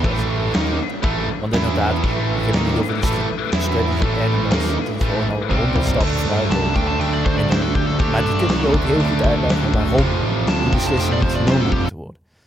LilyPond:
<<
  \new Staff \with { instrumentName = "Lead electric guitar" } { \time 4/4 \key d \dorian \tempo 4 = 121 r1 | r1 | r1 | r4 a''8 g''16 a''16 g''16 d''16 c''16 d''16 c''16 a'16 g'16 a'16 |
g'16 d'16 d'4 r2 r8 | r4 a''8 g''16 a''16 g''16 d''16 c''16 d''16 c''16 a'16 g'16 a'16 | }
  \new Staff \with { instrumentName = "Tonewheel organ" } { \time 4/4 \key d \dorian << { r1 | <a b'>2. e''4 | <a b'>2. <c' d''>4 | r1 |
r1 | r1 | } \\ { r1 | e'1 | e'2. g'4 | r1 |
r1 | r1 | } >> }
  \new Staff \with { instrumentName = "Distorted electric guitar" } { \clef bass \time 4/4 \key d \dorian <a, e a>4 <dis bes dis'>8 r8 <a, e a>8 r8 <e b e'>4 | <a, e a>4 <dis bes dis'>8 r8 <a, e a>8 r8 <e b e'>4 | <a, e a>4 <dis bes dis'>8 r8 <a, e a>8 r8 <c g c'>4 | <d a d'>2 <d a d'>2 |
<d a d'>2 <d a d'>2 | <f, c f>2 <f, c f>2 | }
  \new Staff \with { instrumentName = "Distorted electric guitar" } { \clef bass \time 4/4 \key d \dorian <a, e a>4 <dis bes dis'>8 r8 <a, e a>8 r8 <e b e'>4 | <a, e a>4 <dis bes dis'>8 r8 <a, e a>8 r8 <e b e'>4 | <a, e a>4 <dis bes dis'>8 r8 <a, e a>8 r8 <c g c'>4 | <d a d'>4. <d a d'>2~ <d a d'>8 |
<d a d'>4. <d a d'>2~ <d a d'>8 | <f, c f>4. <f, c f>2~ <f, c f>8 | }
  \new Staff \with { instrumentName = "Picked electric bass" } { \clef bass \time 4/4 \key d \dorian a,,4 dis,8 r8 a,,8 r8 e,4 | a,,4 dis,8 r8 a,,8 r8 e,4 | a,,4 dis,8 r8 a,,8 r8 c,4 | d,8 g,8 c,8 d,8 d,8 d,8 d,8 d,8 |
d,8 g,8 c,8 d,8 d,8 d,8 d,8 d,8 | f,,8 a,,8 d,8 f,,8 f,,8 f,,8 f,,8 f,,8 | }
  \new DrumStaff \with { instrumentName = "Drums" } \drummode { \time 4/4 <cymc bd>4 <cymc sn>4 <cymc bd>4 <cymc sn>4 | <cymc bd>4 <cymc sn>16 sn8. <cymc bd>4 <cymc sn>8. sn16 | <cymc bd>4 <cymc sn>16 sn8. <cymc bd>4 bd8 toml16 tomfh16 | <cymc bd>4 <cymc sn>16 sn16 bd8 cymc8 bd8 <cymc sn>8 bd16 sn16 |
<cymc bd>4 <cymc sn>8 bd8 cymc8 bd8 <cymc sn>8 bd16 sn16 | <cymc bd>4 <cymc sn>8 bd8 cymc8 bd8 <cymc sn>8 bd8 | }
>>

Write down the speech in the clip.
die uit zijn Ja. ego praten. Want inderdaad, ik heb het niet over die stra- strategy animals die gewoon al honderd stappen vooruit lopen. En die, maar die kunnen je ook heel goed uitleggen waarom die beslissing niet genomen moet worden.